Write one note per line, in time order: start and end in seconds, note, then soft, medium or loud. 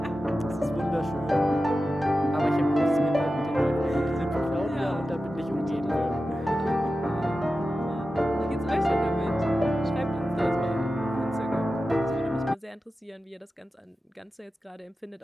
0.00 1.27 D1 medium
0.00 1.27 D2 medium
0.00 0.23 A2 soft
0.00 0.60 D3 soft
0.00 0.05 F3 soft
0.00 0.95 A3 medium
0.00 0.55 D4 soft
0.00 0.55 F4 soft
0.00 0.55 A4 soft
0.00 0.53 D5 medium
0.05 0.78 F3 soft
0.25 1.28 A1 medium
0.25 0.43 A2 medium
0.44 1.30 A2 soft
0.62 1.31 D3 soft
0.62 0.77 D5 medium
0.79 1.14 F3 soft
0.79 1.28 G5 medium
0.97 1.31 A3 medium
1.15 1.32 F3 soft
1.29 2.40 G1 medium
1.29 2.04 G2 medium
1.29 1.65 G4 medium
1.29 1.65 B4 medium
1.29 1.65 D5 medium
1.29 1.64 G5 medium
1.51 1.85 D3 soft
1.64 2.02 A4 medium
1.64 2.04 A5 medium
1.68 2.78 B3 medium
1.86 2.22 D3 medium
2.02 2.41 G2 medium
2.02 2.40 G4 medium
2.02 2.42 G5 medium
2.24 2.59 D3 medium
2.40 3.52 G1 medium
2.40 3.16 G2 medium
2.40 2.80 F5 medium
2.44 2.78 F4 medium
2.61 2.97 D3 medium
2.76 3.54 B3 medium
2.76 3.17 E5 loud
2.80 3.16 E4 medium
2.98 3.36 D3 medium
3.15 3.55 G2 medium
3.15 3.56 D5 medium
3.20 3.55 D4 medium
3.37 3.56 D3 medium
3.55 4.30 D1 medium
3.55 4.32 D2 medium
3.55 3.94 A4 medium
3.55 3.96 C5 medium
3.59 3.94 C4 medium
3.59 3.94 F4 medium
3.77 4.33 A2 medium
3.93 4.32 D3 medium
3.93 4.32 F4 medium
3.93 4.34 F5 medium
4.14 4.33 F3 medium
4.32 5.87 C2 medium
4.32 5.09 E4 soft
4.32 5.09 G4 soft
4.32 5.09 C5 soft
4.32 5.07 E5 medium
4.52 5.50 G2 soft
4.72 5.87 C3 soft
4.93 5.30 E3 soft
5.12 5.88 G3 soft
5.31 5.88 E3 soft
5.51 5.87 G1 soft
5.51 5.69 G2 soft
5.70 5.90 G2 soft
5.89 8.12 D#1 soft
5.89 8.12 D#2 medium
5.89 6.44 G4 medium
5.89 6.43 A#4 soft
5.89 6.44 D#5 medium
5.89 6.49 G5 medium
6.08 7.02 A#2 soft
6.28 7.41 D#3 soft
6.47 6.83 G3 soft
6.47 6.65 A4 medium
6.47 6.67 A5 medium
6.66 7.77 A#3 soft
6.66 7.20 G4 medium
6.66 7.20 A#4 medium
6.66 7.25 G5 medium
6.85 7.58 G3 soft
7.03 8.12 A#1 medium
7.03 7.20 A#2 medium
7.22 8.13 A#2 soft
7.22 7.41 F4 medium
7.22 7.40 F5 medium
7.42 8.14 D#3 soft
7.42 7.78 D#4 soft
7.42 7.76 D#5 medium
7.59 7.96 G3 soft
7.78 8.15 A#3 soft
7.98 8.16 G3 soft
8.15 10.35 D1 medium
8.15 10.35 D2 medium
8.15 8.69 F4 medium
8.15 8.69 A4 medium
8.15 8.69 D5 medium
8.15 8.68 F5 medium
8.34 9.25 A2 medium
8.52 9.64 D3 soft
8.69 9.07 F3 medium
8.69 8.90 G5 medium
8.73 8.90 G4 medium
8.85 9.45 F5 medium
8.89 10.02 A3 medium
8.89 9.42 F4 medium
8.89 9.42 A4 medium
9.08 9.81 F3 medium
9.26 10.35 A1 medium
9.26 9.43 A2 medium
9.42 10.36 A2 soft
9.42 9.63 E5 medium
9.46 9.64 E4 medium
9.61 10.37 D3 medium
9.61 10.00 D4 medium
9.61 9.98 D5 medium
9.83 10.19 F3 medium
10.03 10.39 A3 medium
10.21 10.39 F3 medium
10.39 11.87 C2 medium
10.39 11.88 F4 medium
10.39 11.87 A4 medium
10.39 11.88 C5 medium
10.39 11.86 F5 medium
10.57 11.50 A2 medium
10.76 11.87 C3 medium
10.96 11.32 A3 medium
11.14 11.88 C4 medium
11.33 11.89 A3 medium
11.52 11.88 A1 medium
11.52 11.70 A2 medium
11.71 11.90 A2 soft
11.90 12.55 C2 medium
11.90 12.44 E4 medium
11.90 12.44 G4 medium
11.90 12.44 A#4 medium
11.90 12.49 E5 medium
12.10 12.55 G2 soft
12.30 12.55 C3 soft
12.47 12.55 E3 medium
12.47 12.55 G4 medium
12.47 12.55 G5 medium